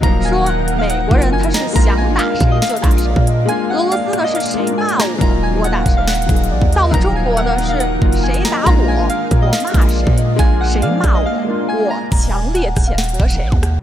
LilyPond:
<<
  \new Staff \with { instrumentName = "Synth bell" } { \time 4/4 \key ees \minor \tempo 4 = 139 <bes'' bes'''>8 <aes'' aes'''>8 <ges'' ges'''>8. <f'' f'''>16 <ges'' ges'''>4 <aes'' aes'''>8 <bes'' bes'''>8 | <bes'' bes'''>8 <aes'' aes'''>8 <f'' f'''>8. <ees'' ees'''>16 <f'' f'''>2 | <aes'' aes'''>8 <ges'' ges'''>8 <f'' f'''>8. <ees'' ees'''>16 <f'' f'''>4 <aes'' aes'''>8 <bes'' bes'''>8 | <bes'' bes'''>8 <aes'' aes'''>8 <ges'' ges'''>8. <f'' f'''>16 <ges'' ges'''>2 |
<bes'' bes'''>8 <aes'' aes'''>8 <ges'' ges'''>8. <f'' f'''>16 <ges'' ges'''>4 <aes'' aes'''>8 <bes'' bes'''>8 | <bes'' bes'''>8 <aes'' aes'''>8 <f'' f'''>8. <ees'' ees'''>16 <f'' f'''>2 | <aes'' aes'''>8 <ges'' ges'''>8 <f'' f'''>8. <ees'' ees'''>16 <f'' f'''>4 <aes'' aes'''>8 <bes'' bes'''>8 | <bes'' bes'''>8 <aes'' aes'''>8 <ges'' ges'''>8. <f'' f'''>16 <ges'' ges'''>2 | }
  \new Staff \with { instrumentName = "Soft synth lead" } { \time 4/4 \key ees \minor f''4 ges''4 r4. ees''8 | f''2. d''8 ees''8 | f''4 d''4. bes'8 r4 | f''2. d''8 ees''8 |
f''4 ges''4 r4. ees''8 | f''2. d''8 ees''8 | f''4 d''4. bes'8 r4 | r1 | }
  \new Staff \with { instrumentName = "Ambient pad" } { \time 4/4 \key ees \minor <ees bes ees' bes'>1 | <aes d'>1~ | <aes d'>1 | <ees ees' bes'>1~ |
<ees ees' bes'>1 | <aes bes d'>1~ | <aes bes d'>1 | r1 | }
  \new Staff \with { instrumentName = "Grand piano" } { \time 4/4 \key ees \minor <f ges bes ees'>4.~ <f ges bes ees'>16 r8. <ges bes ees' f'>4~ <ges bes ees' f'>16 r16 | <aes bes d' f'>8. <aes bes d' f'>4. r16 <aes bes d' f'>4~ <aes bes d' f'>16 r16 | <aes bes d' f'>4.~ <aes bes d' f'>16 r8. <aes bes d' f'>4~ <aes bes d' f'>16 r16 | <ges bes ees' f'>8. <f ges bes ees'>4. r16 <ges bes ees' aes'>4~ <ges bes ees' aes'>16 r16 |
<f ges bes ees'>4.~ <f ges bes ees'>16 r8. <ges bes ees' f'>4~ <ges bes ees' f'>16 r16 | <aes bes d' f'>8. <aes bes d' f'>4. r16 <aes bes d' f'>4~ <aes bes d' f'>16 r16 | <aes bes d' f'>4.~ <aes bes d' f'>16 r8. <aes bes d' f'>4~ <aes bes d' f'>16 r16 | r1 | }
  \new Staff \with { instrumentName = "808-style bass" } { \clef bass \time 4/4 \key ees \minor ees,,2~ ees,,8 ges,,4 r8 | bes,,8. aes,,16 r8 bes,8 r8 bes,,8. bes,8. | r1 | ees,,4. ees,,4 ees,,8 bes,,16 ees,8. |
ees,,2~ ees,,8 ges,,4 r8 | bes,,8. aes,,16 r8 bes,8 r8 bes,,8. bes,8. | bes,,4 f8 bes,,8 r2 | ees,,4. ees,,4 ees,,8 bes,,16 ees,8. | }
  \new DrumStaff \with { instrumentName = "Drums" } \drummode { \time 4/4 <hh bd>4 hh8 hh8 hh8 bd16 hh16 r16 hh16 <hh sn>8 | <hh bd>4 hh8 <hh bd>8 \tuplet 3/2 { <hh sn>16 hh16 hh16 <hh bd>16 hh16 hh16 } r16 bd16 hh8 | hh4 hh8 <hh ss>8 hh32 hh32 hh32 hh16. hh16 r16 hh16 <hh ss sn>8 | <hh bd>4 hh8 <hh bd>8 \tuplet 3/2 { <hh sn>16 hh16 hh16 <hh bd>16 hh16 hh16 } r16 bd16 hh8 |
<hh bd>4 hh8 hh8 hh8 bd16 hh16 r16 hh16 <hh sn>8 | <hh bd>4 hh8 <hh bd>8 \tuplet 3/2 { <hh sn>16 hh16 hh16 <hh bd>16 hh16 hh16 } r16 bd16 hh8 | <hh bd>4 hh8 <hh bd ss>8 r4 r4 | <cymc hh bd>4 hh8 <hh bd ss>8 <hh sn>32 hh32 hh32 hh32 bd16 hh16 r16 bd16 <hh ss>8 | }
>>